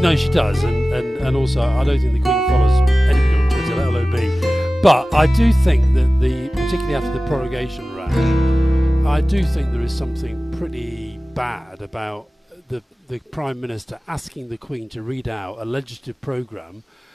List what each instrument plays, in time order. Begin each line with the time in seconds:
Already playing: upright bass F1, steel-string acoustic guitar F2 A4
0.54 steel-string acoustic guitar F3 A4
0.98 steel-string acoustic guitar D#4
1.19 upright bass C2, steel-string acoustic guitar C3
1.62 steel-string acoustic guitar D#4
1.85 steel-string acoustic guitar F3
2.25 steel-string acoustic guitar F#4
2.47 upright bass C2, steel-string acoustic guitar C3 C4
2.87 steel-string acoustic guitar G4
3.13 steel-string acoustic guitar D3 G4
3.51 steel-string acoustic guitar E3 G4
3.77 upright bass F2, steel-string acoustic guitar F2 D#4
4.17 steel-string acoustic guitar A4
4.42 steel-string acoustic guitar F3 C5
4.87 steel-string acoustic guitar F4
5.12 upright bass C2, steel-string acoustic guitar C3 E4
5.83 steel-string acoustic guitar E3
6.28 steel-string acoustic guitar C4
6.53 upright bass G1, steel-string acoustic guitar G2 F4
7.02 steel-string acoustic guitar B3
7.31 steel-string acoustic guitar D3
7.79 steel-string acoustic guitar F4
8.06 upright bass C2, steel-string acoustic guitar C3
8.11 steel-string acoustic guitar E3 A#3
8.16 steel-string acoustic guitar D4 E4
9.37 steel-string acoustic guitar G4
9.43 steel-string acoustic guitar E5